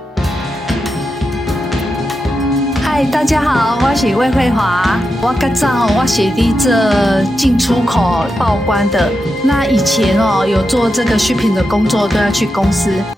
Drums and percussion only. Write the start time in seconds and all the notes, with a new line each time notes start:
0.17 kick, crash, tambourine
0.43 open hi-hat, tambourine
0.68 kick, snare, clap, closed hi-hat, tambourine, high conga
0.95 open hi-hat, tambourine, low conga
1.21 kick, closed hi-hat, tambourine, muted conga
1.47 open hi-hat, tambourine, muted conga, low conga
1.72 kick, snare, clap, closed hi-hat, tambourine, high conga
1.88 high conga
1.98 open hi-hat, tambourine
2.25 kick, closed hi-hat, tambourine, muted conga
2.51 open hi-hat, tambourine
2.76 kick, snare, clap, closed hi-hat, tambourine, high conga
3.03 open hi-hat, tambourine, low conga
3.29 kick, closed hi-hat, muted conga
3.55 open hi-hat, tambourine, muted conga
3.81 kick, snare, clap, closed hi-hat, tambourine, high conga
3.96 high conga
4.06 open hi-hat, tambourine
4.32 kick, closed hi-hat, tambourine
4.59 open hi-hat
4.84 kick, snare, clap, closed hi-hat, tambourine, high conga
5.10 open hi-hat, tambourine, low conga
5.37 kick, closed hi-hat, tambourine, muted conga
5.63 open hi-hat, tambourine, muted conga, low conga
5.89 kick, snare, clap, closed hi-hat, tambourine, high conga
6.04 high conga
6.13 open hi-hat, tambourine
6.40 kick, closed hi-hat, tambourine, muted conga
6.67 open hi-hat
6.92 kick, snare, clap, tambourine, high conga
7.17 open hi-hat, tambourine, low conga
7.44 kick, closed hi-hat, muted conga
7.70 open hi-hat, tambourine, muted conga
7.96 kick, high tom, tambourine, high conga
8.11 high conga
8.22 mid tom, tambourine
8.36 floor tom
8.48 kick, closed hi-hat, tambourine, muted conga
8.74 open hi-hat, tambourine
8.99 kick, snare, clap, closed hi-hat, tambourine, high conga
9.25 open hi-hat, tambourine, low conga
9.51 kick, closed hi-hat, muted conga
9.77 open hi-hat, tambourine, muted conga, low conga
10.03 kick, snare, clap, closed hi-hat, tambourine, high conga
10.18 high conga
10.29 open hi-hat, tambourine
10.56 kick, closed hi-hat, tambourine, muted conga
10.82 open hi-hat
11.07 kick, snare, clap, tambourine, high conga
11.34 open hi-hat, tambourine, low conga
11.59 kick, closed hi-hat, tambourine, muted conga
11.86 open hi-hat, tambourine, muted conga
12.11 kick, snare, clap, closed hi-hat, tambourine, high conga
12.27 high conga
12.37 open hi-hat, tambourine
12.63 kick, closed hi-hat, tambourine, muted conga
12.89 open hi-hat, tambourine